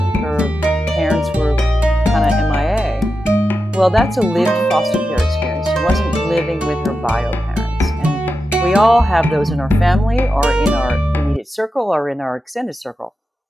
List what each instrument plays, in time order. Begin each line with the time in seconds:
Already playing: upright bass F#2, cuban tres A4
0.14 upright bass D#2, high bongo, high conga, claves
0.39 cuban tres G4, low bongo, high conga
0.63 cuban tres D#4 A#4, high bongo, high conga
0.87 cuban tres D5, high conga, claves
1.10 cuban tres A#4, high bongo, high conga
1.34 upright bass A#1, cuban tres G4
1.58 cuban tres D#5, high bongo, high conga, claves
1.82 cuban tres D#4, high conga
2.05 upright bass G#1, cuban tres A#4 F5, high bongo, low bongo, high conga
2.30 cuban tres D#5 G5, high conga
2.54 high bongo, high conga, claves
2.77 cuban tres G4, high bongo, high conga
3.02 high bongo, high conga
3.25 upright bass G#2, cuban tres D#5, high bongo, high conga, claves
3.50 high bongo, high conga
3.73 cuban tres G#4, high bongo, high conga
3.97 upright bass A2, high bongo, low bongo, high conga, claves
4.21 cuban tres A4, high conga
4.45 cuban tres D#4 C5, high bongo, high conga
4.70 cuban tres D5, high conga, claves
4.94 cuban tres C5, high bongo, high conga
5.17 upright bass D#2, cuban tres A4 D#5
5.42 high bongo, high conga, claves
5.65 cuban tres D#4, high conga
5.76 cuban tres C5
5.89 upright bass D2, cuban tres G4 C5, high bongo, low bongo, high conga
6.13 cuban tres A4 D5, high conga
6.37 high bongo, high conga, claves
6.61 cuban tres F#4, high bongo, high conga
6.85 high bongo, high conga
7.08 upright bass A1, cuban tres D5, high bongo, high conga, claves
7.33 high bongo, high conga
7.57 cuban tres A4, high bongo, high conga
7.80 upright bass D2, high bongo, low bongo, claves
8.04 cuban tres F#4, low conga
8.27 high bongo, high conga
8.51 cuban tres F#4, high conga, claves
8.75 cuban tres A4, high bongo, high conga
8.99 upright bass D2
9.23 high bongo, high conga, low conga, claves
9.48 high conga, low conga
9.70 upright bass G1, high bongo, low bongo, high conga
9.94 high conga
10.18 high bongo, high conga, claves
10.43 cuban tres A#4, high bongo, high conga
10.66 cuban tres D5, high bongo, high conga
10.90 upright bass D2, high bongo, high conga, claves
11.13 high bongo, high conga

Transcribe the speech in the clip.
Her parents were kind of MIA. Well, that's a lived Mhm. foster care experience. She wasn't living with her bio parents. And we all have those Mhm. in our family or in our immediate circle or in our extended circle.